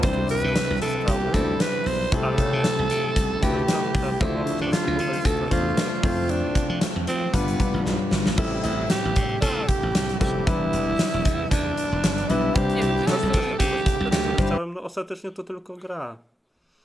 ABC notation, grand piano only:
X:1
M:4/4
L:1/8
Q:"Swing 16ths" 1/4=115
K:Am
V:1 name="Grand piano"
[G,CDE]2 z3 [G,DEc]2 z | [A,EGc]2 z3 [A,EGB]2 z | [F,A,Dc]2 z3 [A,DFc]2 [A,CFc]- | [A,CFc]2 z2 [G,DFB] [G,DFB]2 z |
[G,CEA]2 z4 z [G,CEA] | [G,DEB]2 z4 z [G,DEB] | [G,DEc]2 z4 z [G,DEc] |]
V:2 name="Grand piano" clef=bass
C,3 z4 z | C,3 z4 z | D,3 z4 z | z4 G,,3 z |
A,,3 z4 z | E,3 z4 z | C,3 z4 z |]